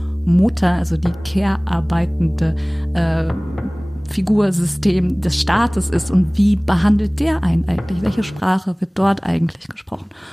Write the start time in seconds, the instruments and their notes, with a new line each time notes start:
Already playing: analog synth bass D2
1.05 low conga
3.30 low conga
3.58 low conga
5.54 low conga
5.95 low conga
6.79 analog synth bass D2
7.78 low conga
8.06 low conga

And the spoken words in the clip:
Mutter, also die care-arbeitende äh, Figursystem des Staates ist und wie behandelt der einen eigentlich? Welche Sprache wird dort eigentlich gesprochen?